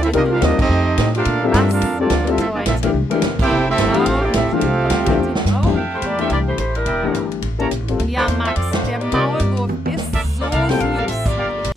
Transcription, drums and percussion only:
0.03 ride
0.13 kick, ride
0.42 kick, snare, hi-hat pedal, ride
0.59 kick, crash
0.98 kick, snare, hi-hat pedal, ride
1.15 ride
1.25 kick, ride
1.54 kick, snare, hi-hat pedal, ride
1.71 ride
1.82 kick, ride
2.10 kick, snare, hi-hat pedal, ride
2.27 ride
2.38 kick, ride
2.66 kick, snare, hi-hat pedal, ride
2.83 ride
2.94 kick
3.11 ride
3.22 kick, snare, hi-hat pedal, ride
3.39 kick, crash
3.78 kick, snare, hi-hat pedal, ride
3.94 ride
4.06 kick, ride
4.34 kick, snare, hi-hat pedal, ride
4.61 kick, ride
4.90 kick, snare, hi-hat pedal, ride
5.06 kick, ride
5.35 snare
5.46 snare, hi-hat pedal
5.63 kick, crash
5.74 kick
6.02 kick, hi-hat pedal, ride
6.18 ride
6.30 kick, ride
6.58 kick, hi-hat pedal, ride
6.75 ride
6.86 kick, ride
7.15 kick, hi-hat pedal, ride
7.32 ride
7.42 kick, ride
7.71 kick, hi-hat pedal, ride
7.88 ride
8.00 kick, ride
8.17 snare
8.28 kick, hi-hat pedal, ride
8.45 ride
8.56 kick, ride
8.73 snare, ride
8.84 hi-hat pedal
9.01 ride
9.12 kick, ride
9.40 kick, hi-hat pedal, ride
9.57 ride
9.69 high tom
9.86 high tom
9.96 snare, hi-hat pedal
10.13 kick, crash
10.24 kick
10.41 snare
10.52 kick, hi-hat pedal, ride
10.69 snare, ride
10.80 kick, ride
11.08 kick, hi-hat pedal, ride
11.26 kick, crash
11.64 kick, hi-hat pedal, ride

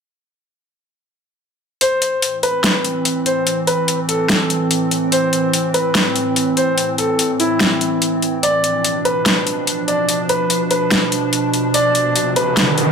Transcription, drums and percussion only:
1.81 closed hi-hat
2.02 closed hi-hat
2.22 closed hi-hat
2.43 closed hi-hat
2.64 snare, closed hi-hat
2.85 closed hi-hat
3.05 closed hi-hat
3.26 closed hi-hat
3.47 closed hi-hat
3.67 closed hi-hat
3.88 closed hi-hat
4.09 closed hi-hat
4.29 snare, closed hi-hat
4.50 closed hi-hat
4.71 closed hi-hat
4.91 closed hi-hat
5.12 closed hi-hat
5.33 closed hi-hat
5.53 closed hi-hat
5.74 closed hi-hat
5.95 snare, closed hi-hat
6.16 closed hi-hat
6.36 closed hi-hat
6.57 closed hi-hat
6.78 closed hi-hat
6.98 closed hi-hat
7.19 closed hi-hat
7.40 closed hi-hat
7.60 snare, closed hi-hat
7.81 closed hi-hat
8.02 closed hi-hat
8.22 closed hi-hat
8.43 closed hi-hat
8.64 closed hi-hat
8.84 closed hi-hat
9.05 closed hi-hat
9.26 snare, closed hi-hat
9.47 closed hi-hat
9.67 closed hi-hat
9.88 closed hi-hat
10.09 closed hi-hat
10.29 closed hi-hat
10.50 closed hi-hat
10.71 closed hi-hat
10.91 snare, closed hi-hat
11.12 closed hi-hat
11.33 closed hi-hat
11.54 closed hi-hat
11.74 closed hi-hat
11.95 closed hi-hat
12.16 closed hi-hat
12.36 closed hi-hat
12.57 snare, closed hi-hat
12.78 closed hi-hat

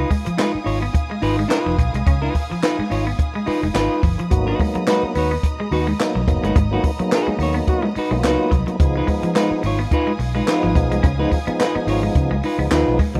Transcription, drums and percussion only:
0.11 kick, open hi-hat
0.26 closed hi-hat
0.38 snare, clap, closed hi-hat
0.66 open hi-hat
0.94 kick, closed hi-hat
1.22 open hi-hat
1.51 snare, clap, closed hi-hat
1.79 kick, closed hi-hat
1.94 closed hi-hat
2.06 kick, closed hi-hat
2.35 kick, open hi-hat
2.63 snare, clap, closed hi-hat
2.91 open hi-hat
3.19 kick, closed hi-hat
3.47 open hi-hat
3.75 snare, clap, closed hi-hat
4.03 kick, open hi-hat
4.19 closed hi-hat
4.31 kick, closed hi-hat
4.59 kick, open hi-hat
4.75 closed hi-hat
4.87 snare, clap, closed hi-hat
5.15 open hi-hat
5.43 kick, closed hi-hat
5.72 open hi-hat
6.00 snare, clap, closed hi-hat
6.28 kick, closed hi-hat
6.44 closed hi-hat
6.56 kick, closed hi-hat
6.84 kick, open hi-hat
6.99 closed hi-hat
7.12 snare, clap, closed hi-hat
7.40 open hi-hat
7.67 kick, closed hi-hat
7.96 open hi-hat
8.24 snare, clap, closed hi-hat
8.52 kick, closed hi-hat
8.68 closed hi-hat
8.80 kick, closed hi-hat
9.08 kick, open hi-hat
9.23 closed hi-hat
9.35 snare, clap, closed hi-hat
9.63 open hi-hat
9.91 kick, closed hi-hat
10.19 open hi-hat
10.48 snare, clap, closed hi-hat
10.75 kick, closed hi-hat
10.92 closed hi-hat
11.04 kick, closed hi-hat
11.32 kick, open hi-hat
11.47 closed hi-hat
11.60 snare, clap, closed hi-hat
11.88 open hi-hat
12.15 kick, closed hi-hat
12.43 open hi-hat
12.71 snare, clap, closed hi-hat
12.99 kick, open hi-hat
13.15 closed hi-hat

